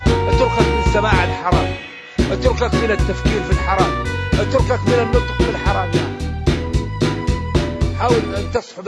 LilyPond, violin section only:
\new Staff \with { instrumentName = "Violin section" } { \time 4/4 \key fis \phrygian \tempo 4 = 112 <cis' ais' fis''>2 <cis' ais' fis''>8 r16 <cis' ais' fis''>8 r8. | \key b \minor <fis' fis''>2. <ais' ais''>4 | <b' b''>2~ <b' b''>8 <g' g''>4. | <b' b''>2~ <b' b''>8 <d'' d'''>4. | }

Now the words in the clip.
أتركك من سماع الحرام أتركك من التفكير في الحرام أتركك من النطق بالحرام يا أخي. حاول أن تصحب